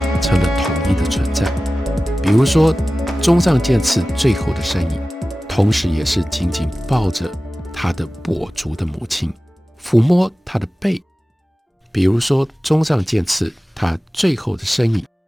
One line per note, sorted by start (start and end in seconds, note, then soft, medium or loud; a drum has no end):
0.00 0.20 C#2 medium
0.00 0.21 C#4 loud
0.00 5.67 C#4 medium
0.00 5.67 G#4 medium
0.00 5.67 B4 medium
0.00 12.16 E5 medium
0.00 clap soft
0.00 closed hi-hat medium
0.15 kick loud
0.15 closed hi-hat soft
0.24 0.57 G#1 loud
0.24 0.81 C#4 loud
0.24 0.32 C#4 medium
0.24 closed hi-hat medium
0.35 0.41 C#4 medium
0.35 closed hi-hat medium
0.44 closed hi-hat medium
0.56 0.62 C#2 loud
0.56 closed hi-hat soft
0.65 clap loud
0.65 closed hi-hat medium
0.76 0.82 C#5 medium
0.76 closed hi-hat medium
0.85 1.11 C#2 loud
0.85 1.07 B3 loud
0.85 0.96 C#4 medium
0.85 closed hi-hat medium
0.90 kick loud
0.96 1.02 G#4 loud
1.05 1.25 A3 medium
1.05 closed hi-hat medium
1.16 1.42 C#2 loud
1.16 kick loud
1.16 closed hi-hat medium
1.25 1.82 G#3 medium
1.25 closed hi-hat medium
1.37 1.43 C#4 medium
1.37 closed hi-hat soft
1.46 1.82 C#2 medium
1.46 1.53 C#4 medium
1.46 clap loud
1.46 closed hi-hat medium
1.57 kick medium
1.57 closed hi-hat medium
1.66 closed hi-hat medium
1.86 2.19 G#1 loud
1.86 1.94 C#5 medium
1.86 closed hi-hat medium
1.97 2.06 C#4 medium
1.97 kick loud
1.97 closed hi-hat medium
2.06 2.14 G#4 loud
2.06 closed hi-hat medium
2.18 2.24 C#2 loud
2.18 closed hi-hat soft
2.27 clap loud
2.27 closed hi-hat medium
2.38 closed hi-hat medium
2.47 2.74 C#2 loud
2.47 2.69 G#3 medium
2.47 2.55 C#4 medium
2.47 kick loud
2.47 closed hi-hat medium
2.58 2.64 C#4 medium
2.67 3.27 A3 medium
2.67 closed hi-hat medium
2.79 3.04 C#2 loud
2.79 kick loud
2.79 closed hi-hat medium
2.88 closed hi-hat medium
2.99 3.05 C#5 medium
2.99 closed hi-hat soft
3.08 3.45 C#2 medium
3.08 3.19 C#4 medium
3.08 clap loud
3.08 closed hi-hat medium
3.19 3.25 G#4 loud
3.19 closed hi-hat medium
3.28 4.11 B3 loud
3.28 closed hi-hat medium
3.39 kick loud
3.39 closed hi-hat soft
3.48 3.81 G#1 loud
3.48 closed hi-hat medium
3.60 3.66 C#4 medium
3.60 closed hi-hat medium
3.69 3.76 C#4 medium
3.80 3.86 C#2 loud
3.80 closed hi-hat medium
3.89 clap loud
4.00 closed hi-hat medium
4.09 4.36 C#2 loud
4.09 4.90 C#4 loud
4.09 4.17 C#5 medium
4.09 kick loud
4.09 closed hi-hat medium
4.21 4.29 C#4 medium
4.21 closed hi-hat soft
4.30 4.37 G#4 loud
4.30 closed hi-hat soft
4.32 closed hi-hat soft
4.35 closed hi-hat medium
4.38 4.66 C#2 loud
4.38 kick loud
4.38 closed hi-hat medium
4.41 closed hi-hat soft
4.61 closed hi-hat medium
4.70 5.07 C#2 medium
4.70 4.77 C#4 medium
4.70 clap loud
4.70 closed hi-hat medium
4.81 4.87 C#4 medium
4.81 kick medium
4.81 closed hi-hat soft
4.90 closed hi-hat medium
5.10 closed hi-hat medium
5.22 5.25 E4 medium
5.22 kick loud
5.22 closed hi-hat soft
5.31 5.38 C#4 medium
5.31 closed hi-hat medium
5.42 closed hi-hat soft
5.51 5.66 F#2 medium
5.51 5.55 E4 medium
5.51 clap loud
5.51 closed hi-hat medium
5.62 5.68 G#3 medium
5.62 closed hi-hat soft
5.71 5.98 D2 loud
5.71 12.16 D4 medium
5.71 12.16 F4 medium
5.71 12.16 A4 medium
5.71 kick loud
5.71 closed hi-hat medium
5.83 5.89 D4 medium
5.92 5.99 D4 medium
6.03 6.28 D2 loud
6.03 kick loud
6.03 closed hi-hat soft
6.12 6.19 A4 medium
6.12 closed hi-hat medium
6.23 closed hi-hat soft
6.32 6.69 D2 medium
6.32 6.40 D5 medium
6.32 closed hi-hat medium
6.43 6.52 D4 medium
6.43 closed hi-hat soft
6.52 6.60 A4 loud
6.52 closed hi-hat medium
6.64 kick loud
6.64 closed hi-hat soft
6.72 7.06 D1 loud
6.72 closed hi-hat medium
6.75 closed hi-hat medium
6.78 closed hi-hat soft
6.81 closed hi-hat soft
6.84 closed hi-hat soft
6.86 closed hi-hat soft
6.88 closed hi-hat soft
6.91 7.00 D4 medium
6.91 closed hi-hat soft
6.93 closed hi-hat medium
7.04 7.11 D2 loud
7.04 7.10 D4 medium
7.04 closed hi-hat soft
7.13 closed hi-hat medium
7.24 7.30 A4 medium
7.24 closed hi-hat soft
7.33 7.60 D2 loud
7.33 kick medium
7.33 closed hi-hat medium
7.45 7.51 D5 medium
7.54 7.64 D4 medium
7.54 closed hi-hat medium
7.59 kick loud
7.65 7.90 D2 loud
7.65 7.71 A4 loud
7.65 closed hi-hat soft
7.74 closed hi-hat medium
7.85 closed hi-hat soft
7.94 8.31 D2 medium
7.94 closed hi-hat medium
8.06 8.12 D4 medium
8.06 kick soft
8.06 closed hi-hat soft
8.11 8.22 D4 medium
8.11 kick soft
8.11 closed hi-hat medium
8.18 kick medium
8.26 closed hi-hat soft
8.35 8.68 D1 loud
8.35 8.42 A4 loud
8.35 closed hi-hat medium
8.46 kick medium
8.46 closed hi-hat soft
8.55 8.63 D5 medium
8.55 closed hi-hat medium
8.66 8.73 D2 loud
8.66 8.75 D4 medium
8.66 closed hi-hat soft
8.75 8.83 A4 medium
8.75 closed hi-hat medium
8.87 closed hi-hat soft
8.96 9.22 D2 loud
8.96 kick medium
8.96 closed hi-hat medium
9.16 9.23 D4 medium
9.16 closed hi-hat medium
9.27 9.53 D2 loud
9.27 9.33 D4 medium
9.36 closed hi-hat medium
9.48 9.53 A4 medium
9.48 closed hi-hat soft
9.57 9.93 D2 medium
9.57 closed hi-hat medium
9.68 9.74 D5 medium
9.68 closed hi-hat soft
9.77 9.87 D4 medium
9.77 closed hi-hat medium
9.88 9.94 A4 medium
9.92 kick loud
9.97 10.30 D1 loud
9.97 closed hi-hat medium
10.08 closed hi-hat soft
10.17 closed hi-hat medium
10.29 10.35 D2 loud
10.29 10.34 D4 medium
10.29 closed hi-hat soft
10.38 10.45 D4 medium
10.38 closed hi-hat medium
10.58 10.84 D2 medium
10.58 10.65 A4 medium
10.58 kick medium
10.58 closed hi-hat medium
10.78 10.86 D5 medium
10.78 closed hi-hat medium
10.89 11.15 D2 loud
10.89 10.98 D4 medium
10.89 kick medium
10.89 closed hi-hat soft
10.98 11.06 A4 medium
10.98 closed hi-hat medium
11.10 closed hi-hat soft
11.19 11.55 D2 medium
11.19 closed hi-hat medium
11.30 kick medium
11.30 closed hi-hat soft
11.39 11.46 D4 medium
11.39 closed hi-hat medium
11.50 11.56 D4 medium
11.59 closed hi-hat medium
11.70 11.77 D1 loud
11.70 kick soft
11.70 closed hi-hat soft
11.76 11.87 D4 medium
11.76 kick medium
11.76 closed hi-hat medium
11.83 kick medium
11.91 11.97 F4 medium
11.91 closed hi-hat soft
12.00 12.04 A4 medium
12.00 closed hi-hat medium
12.11 12.18 A1 medium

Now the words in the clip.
成了统一的存在。比如说，中上健次最后的身影，同时也是紧紧抱着他的跛足的母亲，抚摸他的背。比如说，中上健次他最后的身影，